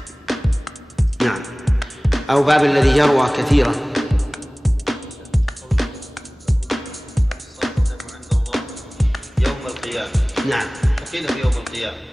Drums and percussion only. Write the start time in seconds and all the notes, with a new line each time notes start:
0.07 open hi-hat
0.30 snare
0.44 kick
0.53 open hi-hat
0.67 finger snap, closed hi-hat
0.76 closed hi-hat
0.90 closed hi-hat
0.98 kick, open hi-hat
1.13 closed hi-hat
1.21 snare
1.36 closed hi-hat
1.44 open hi-hat
1.59 closed hi-hat
1.67 kick, closed hi-hat
1.82 finger snap
1.90 open hi-hat
2.05 kick
2.13 snare
2.36 open hi-hat
2.51 finger snap, closed hi-hat
2.59 closed hi-hat
2.82 kick, open hi-hat
2.96 closed hi-hat
3.05 snare
3.19 closed hi-hat
3.28 open hi-hat
3.42 closed hi-hat
3.51 kick, closed hi-hat
3.65 finger snap
3.73 open hi-hat
3.96 snare
4.11 kick
4.19 open hi-hat
4.34 finger snap, closed hi-hat
4.42 closed hi-hat
4.57 closed hi-hat
4.65 kick, open hi-hat
4.79 closed hi-hat
4.88 snare
5.03 closed hi-hat
5.11 open hi-hat
5.25 closed hi-hat
5.34 kick, closed hi-hat, shaker
5.48 finger snap, shaker
5.57 open hi-hat, shaker
5.71 kick, shaker
5.79 snare, shaker
5.94 shaker
6.02 open hi-hat, shaker
6.16 finger snap, closed hi-hat, shaker
6.25 closed hi-hat, shaker
6.40 shaker
6.48 kick, open hi-hat, shaker
6.63 closed hi-hat, shaker
6.71 snare, shaker
6.86 closed hi-hat, shaker
6.94 open hi-hat, shaker
7.08 closed hi-hat, shaker
7.17 kick, closed hi-hat, shaker
7.31 finger snap, shaker
7.40 open hi-hat, shaker
7.54 shaker
7.63 snare, shaker
7.77 kick, shaker
7.85 open hi-hat, shaker
7.99 finger snap, closed hi-hat, shaker
8.08 closed hi-hat, shaker
8.23 closed hi-hat, shaker
8.31 kick, open hi-hat, shaker
8.45 closed hi-hat, shaker
8.54 snare, shaker
8.69 closed hi-hat, shaker
8.76 open hi-hat, shaker
8.91 closed hi-hat, shaker
9.00 kick, closed hi-hat, shaker
9.15 finger snap, shaker
9.23 open hi-hat, shaker
9.37 kick, shaker
9.46 snare, shaker
9.61 shaker
9.69 open hi-hat, shaker
9.83 finger snap, closed hi-hat, shaker
9.92 closed hi-hat, shaker
10.06 shaker
10.14 kick, open hi-hat, shaker
10.29 closed hi-hat, shaker
10.38 snare, shaker
10.52 closed hi-hat, shaker
10.60 open hi-hat, shaker
10.75 closed hi-hat, shaker
10.83 kick, closed hi-hat, shaker
10.97 finger snap, shaker
11.06 open hi-hat, shaker
11.21 shaker
11.29 snare, shaker
11.43 kick, shaker
11.52 open hi-hat, shaker
11.66 finger snap, closed hi-hat, shaker
11.75 closed hi-hat, shaker